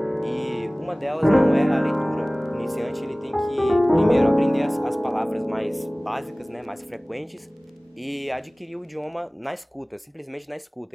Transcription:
Already playing: D3 E3 F#3 A3 C#4
1.22 D#3 G3
1.28 G#3 A#3
1.33 C4
3.33 G#4
3.58 G4
3.70 F4
3.89 E3 D#4
3.98 G#3
4.04 A3
4.09 B3
4.15 C#4

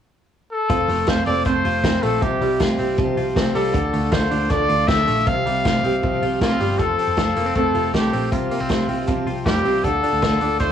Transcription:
0.52 A4
0.69 F1 F3 C4 F4 A4, kick, closed hi-hat
0.88 F1 A3 C4 F4 A4, open hi-hat
1.07 F1 F3 C4 F4 A4 C5, kick, snare, closed hi-hat
1.26 F1 C4 F4 A4 D5, open hi-hat
1.45 F1 F3 A3 C4 F4 A4 C5, kick, closed hi-hat
1.65 F1 C4 F4 A4, open hi-hat
1.84 F1 F3 C4 F4 A4, kick, snare, closed hi-hat
2.03 A#1 A3 C4 F4 A4, open hi-hat
2.22 C2 C3 F3 C4 F4 G4, kick, closed hi-hat
2.41 C2 G3 C4 F4 G4, open hi-hat
2.59 C2 F3 C4 F4 G4, kick, snare, closed hi-hat
2.78 C2 C4 F4 G4, open hi-hat
2.97 C2 C3 F3 C4 F4 G4, kick, closed hi-hat
3.17 C2 C4 F4 G4, open hi-hat
3.36 C2 F3 C4 F4 G4, kick, snare, closed hi-hat
3.55 C2 G3 C4 F4 G4 A4, open hi-hat
3.74 D2 D3 F3 D4 F4 A4, kick, closed hi-hat
3.93 D2 A3 D4 F4 A4, open hi-hat
4.12 D2 F3 D4 F4 A4 C5, kick, snare, closed hi-hat
4.31 D2 D4 F4 A4, open hi-hat
4.50 D2 D3 F3 A3 D4 F4 A4 D5, kick, closed hi-hat
4.69 D2 D4 F4 A4, open hi-hat
4.88 D2 F3 C4 D4 F4 A4 E5, kick, snare, closed hi-hat
4.98 D4
5.07 A#1 A3 D4 F4 A4, open hi-hat
5.26 C2 C3 F3 C4 F4 G4 F5, kick, closed hi-hat
5.46 C2 G3 C4 F4 G4, open hi-hat
5.65 C2 F3 C4 F4 G4, kick, snare, closed hi-hat
5.84 C2 C4 F4 G4, open hi-hat
6.03 C2 C3 F3 C4 F4 G4, kick, closed hi-hat
6.22 C2 C4 F4 G4, open hi-hat
6.41 C2 F3 A#3 C4 F4 G4, kick, snare, closed hi-hat
6.51 C4
6.59 G1 G3 C4 F4 G4, open hi-hat
6.79 F1 F3 C4 F4 A4, kick, closed hi-hat
6.98 C4 F4 A4, open hi-hat
7.08 F1
7.17 F1 F3 C4 F4 A4, kick, snare, closed hi-hat
7.36 F1 A#3 C4 F4 A4, open hi-hat
7.46 C4
7.55 F1 F3 A3 C4 F4 A4, kick, closed hi-hat
7.74 F1 C4 F4 A4, open hi-hat
7.93 C2 F3 A3 C4 F4 G4 A4, kick, snare, closed hi-hat
8.12 A#1 C4 F4 A4, open hi-hat
8.31 C2 C3 F3 C4 F4 G4, kick, closed hi-hat
8.50 A#3 C4 F4 G4, open hi-hat
8.60 C2 C4
8.69 C2 F3 C4 F4 G4, kick, snare, closed hi-hat
8.88 C2 C4 F4 G4, open hi-hat
9.07 C2 C3 F3 C4 F4 G4, kick, closed hi-hat
9.27 C2 C4 F4 G4, open hi-hat
9.46 F2 F3 G3 C4 F4 G4, kick, snare, closed hi-hat
9.65 C2 C4 F4 G4, open hi-hat
9.84 D2 D3 F3 D4 F4 A4, kick, closed hi-hat
10.03 D4 F4 A4, open hi-hat
10.13 D2
10.22 D2 F3 D4 F4 A4, kick, snare, closed hi-hat
10.41 D2 D4 F4 A4, open hi-hat
10.60 D2 D3 F3 A3 D4 F4 A4 C5, kick, closed hi-hat

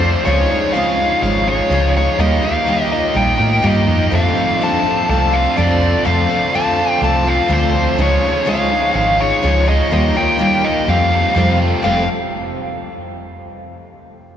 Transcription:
Already playing: F2 C3 D4 F4 A4 C5
0.00 F3 A3 C4 F4
0.25 C#2 C#3 F3 G#3 C#4 D#4 F4 G#4 C#5
0.49 G#3 C#4 D#4 F4
0.73 C#3 F3 G#3 C#4 D#4 F4 F5
0.98 G#3 D#4 F4
1.22 G#1 F3 G#3 D#4 F4 F5
1.46 G#3 C#4 D#4 F4 C#5
1.70 C#2 C#3 F3 G#3 C#4 D#4 F4
1.94 G#3 C#4 D#4 F4 C#5
2.18 D#2 D#3 G3 A#3 D#4 F4 G4 A#4 D#5
2.42 A#3 D#4 F4 G4 F5
2.67 D#3 G3 A#3 D#4 F4 G4
2.90 A#3 D#4 F4 D#5
3.14 A#1 G3 A#3 D#4 F4 G5
3.37 A2 A#3 D#4 F4 G4
3.62 G2 D#3 G3 A#3 D#4 F4 G4
3.66 D#5
3.86 F2 A#3 D#4 F4 G4
4.11 F2 C3 D3 F3 A3 C4 D4 F4 A4 C5 F5
4.35 F3 A3 C4 F4
4.61 F2 D3 F3 A3 C4 F4 A5
4.84 F3 A3 C4 F4
5.08 C2 F3 A3 C4 F4 A5
5.33 F3 A3 C4 F4 F5
5.57 F2 C3 D3 F3 A3 C4 F4 D5
5.81 F3 A3 C4 F4
6.05 F2 C3 D3 F3 A3 C4 F4 F5
6.29 F3 A3 C4 F4
6.54 F2 D3 F3 A3 C4 F4 A5
6.77 F3 A3 C4 F4
7.01 C2 F3 A3 C4 F4 A5
7.25 F3 A3 C4 F4 F5
7.48 D2 F2 C3 D3 F3 A3 C4 F4
7.52 C5
7.73 F3 A3 C4 F4
7.97 C#2 C#3 F3 G#3 C#4 D#4 F4 G#4 C#5
8.02 C#5
8.22 G#3 C#4 D#4 F4
8.45 C#3 F3 G#3 C#4 D#4 F4
8.49 F5
8.69 G#3 D#4 F4
8.93 G#1 F3 G#3 D#4 F4 F5
9.18 G#3 C#4 D#4 F4 C#5
9.42 C#2 C#3 F3 G#3 C#4 D#4 F4
9.66 G#3 C#4 D#4 F4 D#5
9.90 D#2 D#3 G3 A#3 D#4 F4 G4 A#4 D#5
10.15 A#3 D#4 F4 G4 G5
10.38 D#3 G3 A#3 D#4 F4
10.42 G4
10.62 A#3 D#4 F4 D#5
10.86 F2 C3 F3 G3 A3 C4 F4 G4 A4 F5
11.10 G3 A3 C4 F4
11.15 F3
11.35 F2 C3 F3 G3 A3 C4 F4
11.59 F3 G3 A3 C4 F4
11.83 F1 F2 C3 F3 G3 A3 C4 F4 G4 A4 F5

